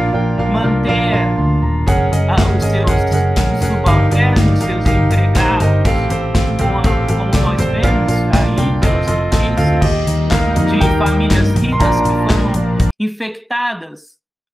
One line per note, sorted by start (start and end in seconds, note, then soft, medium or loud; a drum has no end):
0.00 0.60 A#2 medium
0.00 0.12 C6 medium
0.13 0.35 A#1 medium
0.13 0.32 D4 medium
0.13 0.32 F4 medium
0.13 0.33 A#4 medium
0.13 0.33 G5 medium
0.38 0.59 A#1 medium
0.38 0.57 D4 medium
0.38 0.57 F4 medium
0.38 0.58 A#4 medium
0.38 0.58 F5 medium
0.63 0.84 C2 medium
0.63 0.82 D4 medium
0.63 0.82 F4 medium
0.63 0.83 A#4 medium
0.63 0.83 F5 medium
0.87 1.09 A#1 medium
0.87 1.07 D4 medium
0.87 1.07 F4 medium
0.87 1.07 A#4 medium
0.87 1.07 F5 loud
1.12 1.34 A#1 medium
1.12 1.32 D4 medium
1.12 1.32 F4 medium
1.12 1.32 A#4 medium
1.12 1.32 F5 medium
1.38 1.59 D2 medium
1.38 1.62 C6 medium
1.62 1.83 D#1 medium
1.62 2.10 A#5 medium
1.87 2.08 F#1 medium
1.87 2.06 C#4 medium
1.87 2.06 G#4 medium
1.87 2.07 A#4 medium
1.87 2.07 F#5 loud
1.87 kick medium
1.87 closed hi-hat medium
2.11 2.33 F#1 medium
2.11 2.31 C#4 medium
2.11 2.31 G#4 medium
2.11 2.31 A#4 medium
2.11 2.32 D#5 medium
2.11 closed hi-hat medium
2.36 2.58 F#1 medium
2.36 2.56 C#4 medium
2.36 2.56 G#4 medium
2.36 2.56 A#4 medium
2.36 2.57 F#5 medium
2.36 kick loud
2.36 snare loud
2.36 closed hi-hat medium
2.61 2.87 G#1 medium
2.61 2.81 C#4 medium
2.61 2.81 G#4 medium
2.61 2.81 A#4 medium
2.61 2.81 D#5 medium
2.61 closed hi-hat medium
2.87 3.08 F#1 medium
2.87 3.06 C#4 medium
2.87 3.06 G#4 medium
2.87 3.06 A#4 medium
2.87 3.07 F#5 medium
2.87 kick medium
2.87 closed hi-hat medium
3.12 3.32 F#1 medium
3.12 3.31 C#4 medium
3.12 3.31 G#4 medium
3.12 3.31 A#4 medium
3.12 3.32 F#5 medium
3.12 closed hi-hat medium
3.36 3.57 A#1 medium
3.36 3.56 C#4 medium
3.36 3.56 G#4 medium
3.36 3.56 A#4 medium
3.36 3.56 F#5 medium
3.36 kick loud
3.36 snare medium
3.36 closed hi-hat medium
3.61 3.82 F1 medium
3.61 3.80 C#4 medium
3.61 3.80 G#4 medium
3.61 3.81 A#4 medium
3.61 3.81 F#5 medium
3.61 closed hi-hat medium
3.86 4.07 G1 medium
3.86 4.57 G2 medium
3.86 4.05 D#4 medium
3.86 4.05 G4 medium
3.86 4.06 A#4 medium
3.86 4.06 F5 loud
3.86 kick medium
3.86 closed hi-hat medium
4.11 4.31 G1 medium
4.11 4.30 D#4 medium
4.11 4.30 G4 medium
4.11 4.30 A#4 medium
4.11 4.31 D5 medium
4.11 closed hi-hat medium
4.36 4.57 G1 loud
4.36 4.55 D#4 medium
4.36 4.55 G4 medium
4.36 4.55 A#4 medium
4.36 4.56 F5 medium
4.36 kick loud
4.36 snare loud
4.36 closed hi-hat medium
4.60 4.88 A1 medium
4.60 4.79 D#4 medium
4.60 4.80 G4 medium
4.60 4.80 A#4 medium
4.60 4.80 F5 medium
4.60 closed hi-hat medium
4.85 5.06 G1 medium
4.85 5.04 D#4 medium
4.85 5.04 G4 medium
4.85 5.05 A#4 medium
4.85 5.05 F5 loud
4.85 kick loud
4.85 closed hi-hat medium
5.10 5.36 G1 medium
5.10 5.29 D#4 medium
5.10 5.29 G4 medium
5.10 5.30 A#4 medium
5.10 5.30 F5 medium
5.10 closed hi-hat medium
5.35 5.56 A#1 medium
5.35 5.54 D#4 medium
5.35 5.54 G4 medium
5.35 5.54 A#4 medium
5.35 5.55 C5 medium
5.35 kick medium
5.35 snare medium
5.35 closed hi-hat medium
5.60 5.81 G1 medium
5.60 5.79 D#4 medium
5.60 5.79 G4 medium
5.60 5.79 A#4 medium
5.60 5.80 D#5 medium
5.60 closed hi-hat medium
5.85 6.06 A1 medium
5.85 6.56 A2 medium
5.85 6.04 C4 medium
5.85 6.04 G4 medium
5.85 6.04 A4 medium
5.85 6.04 F5 loud
5.85 kick medium
5.85 closed hi-hat medium
6.09 6.30 A1 medium
6.09 6.28 C4 medium
6.09 6.29 G4 medium
6.09 6.29 A4 medium
6.09 6.29 C5 medium
6.09 closed hi-hat medium
6.34 6.55 A1 medium
6.34 6.53 C4 medium
6.34 6.54 G4 medium
6.34 6.54 A4 medium
6.34 6.54 F5 medium
6.34 kick loud
6.34 snare loud
6.34 closed hi-hat medium
6.59 6.80 A#1 medium
6.59 6.78 C4 medium
6.59 6.78 G4 medium
6.59 6.79 A4 medium
6.59 6.79 F5 medium
6.59 closed hi-hat medium
6.59 floor tom medium
6.84 7.05 A1 medium
6.84 7.03 C4 medium
6.84 7.03 G4 medium
6.84 7.03 A4 medium
6.84 7.04 F5 loud
6.84 kick loud
6.84 closed hi-hat medium
7.08 7.30 A1 medium
7.08 7.27 C4 medium
7.08 7.28 G4 medium
7.08 7.28 A4 medium
7.08 7.28 F5 medium
7.08 closed hi-hat medium
7.33 7.54 C2 medium
7.33 7.52 C4 medium
7.33 7.52 G4 medium
7.33 7.52 A4 medium
7.33 7.53 D5 medium
7.33 kick medium
7.33 snare medium
7.33 closed hi-hat medium
7.58 7.79 A1 medium
7.58 7.77 C4 medium
7.58 7.77 G4 medium
7.58 7.77 A4 medium
7.58 7.78 C5 medium
7.58 closed hi-hat medium
7.58 floor tom medium
7.83 8.04 A#1 medium
7.83 8.54 A#2 medium
7.83 8.02 D4 loud
7.83 8.02 F4 medium
7.83 8.02 A#4 medium
7.83 8.03 F5 loud
7.83 kick medium
7.83 closed hi-hat medium
8.08 8.29 A#1 medium
8.08 8.27 D4 medium
8.08 8.27 F4 medium
8.08 8.27 A#4 medium
8.08 8.27 F5 medium
8.08 closed hi-hat medium
8.32 8.54 A#1 loud
8.32 8.51 D4 medium
8.32 8.52 F4 medium
8.32 8.52 A#4 medium
8.32 8.52 D5 medium
8.32 kick loud
8.32 snare loud
8.32 closed hi-hat medium
8.57 8.79 C2 medium
8.57 8.76 D4 medium
8.57 8.76 F4 medium
8.57 8.77 A#4 medium
8.57 8.77 G5 medium
8.57 closed hi-hat medium
8.57 floor tom soft
8.82 9.03 F1 medium
8.82 9.01 C4 medium
8.82 9.01 F4 medium
8.82 9.02 A4 medium
8.82 9.02 D#5 loud
8.82 kick medium
8.82 closed hi-hat medium
9.07 9.28 F1 medium
9.07 9.26 C4 medium
9.07 9.26 F4 medium
9.07 9.27 A4 medium
9.07 9.27 D#5 medium
9.07 9.31 C6 medium
9.07 closed hi-hat medium
9.32 9.53 A1 medium
9.32 9.51 C4 medium
9.32 9.51 F4 medium
9.32 9.52 A4 medium
9.32 9.52 D#5 medium
9.32 9.56 A5 medium
9.32 kick loud
9.32 snare medium
9.32 closed hi-hat medium
9.57 9.78 D2 medium
9.57 9.76 C4 medium
9.57 9.76 F4 medium
9.57 9.76 A4 medium
9.57 9.77 F5 medium
9.57 closed hi-hat medium
9.57 floor tom medium
9.81 10.03 D#2 medium
9.81 11.54 G3 medium
9.81 11.54 D#4 medium
9.81 10.29 G4 medium
9.81 11.54 A#4 medium
9.81 10.28 D#5 medium
9.81 kick medium
9.81 crash medium
10.07 10.28 D#2 medium
10.07 closed hi-hat medium
10.31 10.52 D#2 loud
10.31 10.78 A#4 medium
10.31 10.77 F5 medium
10.31 kick loud
10.31 snare loud
10.31 clap medium
10.31 closed hi-hat medium
10.56 10.77 F2 medium
10.56 11.27 G3 soft
10.56 11.27 A#3 soft
10.56 11.27 D#4 medium
10.56 closed hi-hat medium
10.56 floor tom medium
10.81 11.02 D#2 medium
10.81 11.70 A#4 medium
10.81 11.76 G5 medium
10.81 kick loud
10.81 closed hi-hat medium
11.06 11.27 D#2 medium
11.06 closed hi-hat medium
11.30 11.51 G2 medium
11.30 kick medium
11.30 snare medium
11.30 clap medium
11.30 closed hi-hat medium
11.56 11.96 A#1 medium
11.56 12.91 F3 medium
11.56 12.91 D4 medium
11.56 12.91 A#4 medium
11.56 closed hi-hat medium
11.56 floor tom medium
11.72 11.80 C6 medium
11.80 12.91 F3 medium
11.80 12.91 A#3 soft
11.80 12.91 D4 medium
11.80 12.76 D5 medium
11.80 12.75 A#5 medium
11.80 kick loud
11.80 closed hi-hat medium
12.05 12.26 A#1 medium
12.05 closed hi-hat medium
12.30 12.51 A#1 medium
12.30 kick loud
12.30 snare loud
12.30 clap medium
12.30 closed hi-hat medium
12.54 12.75 A#1 medium
12.54 closed hi-hat medium
12.80 12.91 A#1 medium
12.80 kick loud
12.80 closed hi-hat medium